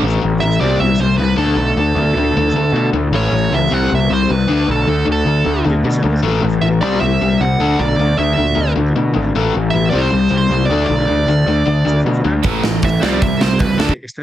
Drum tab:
HH |----------------|----------------|----------------|----------------|
SD |----------------|----------------|----------------|----------------|
BD |----------------|----------------|----------------|----------------|

HH |----------------|----------------|----------------|----------------|
SD |----------------|----------------|----------------|----------------|
BD |----------------|----------------|----------------|----------------|

HH |o---o---o---o---|
SD |--o---o---o---o-|
BD |o---o---o---o--o|